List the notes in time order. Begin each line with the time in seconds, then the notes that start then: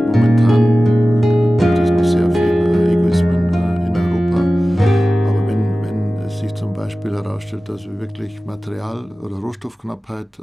Already playing: D#3 G#3 C#4 F4
0.14 A#2
0.49 G#4
0.86 G#3
1.23 G#4
1.59 F2 F3 G#3 C#4 F4
1.98 C#4
2.34 F3 G#4
2.74 G#3
3.12 F2
3.53 F4
3.95 F3
4.36 C#4
4.77 G#2 D#3
4.82 C4 D#4
4.86 G4